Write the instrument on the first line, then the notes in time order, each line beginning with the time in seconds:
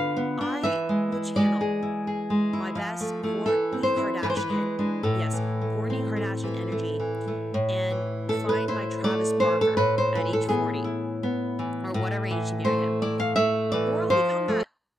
nylon-string guitar
Already playing: D3 F4 B4 F5
0.17 B3
0.41 D4
0.63 E3 E5
0.89 G#3
1.12 E4
1.36 G#3 D5
1.61 G#4
1.83 E4
2.07 G#4
2.30 G#3
2.53 E4
2.75 F3
3.00 A3
3.23 A3 E4
3.46 E3 A4
3.73 C4
3.83 C5
3.96 C4 E4
4.23 E3 B4
4.30 C5
4.37 B4
4.50 G#3
4.79 G#3 D4
5.03 A2 A4
5.33 E3
5.61 A3
5.90 C4
6.16 A3
6.43 E3
6.72 A3
7.00 E3
7.28 A3
7.54 A2
7.91 E3
8.29 A3 A4
8.49 B4
8.68 E4 C5
9.04 A3 D5
9.40 E3 C5
9.61 A4
9.77 A2 B4
9.98 C5
10.15 E3 B4
10.33 A4
10.49 B3 G#4
10.85 E4
11.23 B3
11.59 E3
11.94 A2
12.31 E3
12.65 A3 C5
13.02 E4 D5
13.20 F5
13.36 A3 E5
13.72 E3 D5
14.10 F3 C5
14.48 A3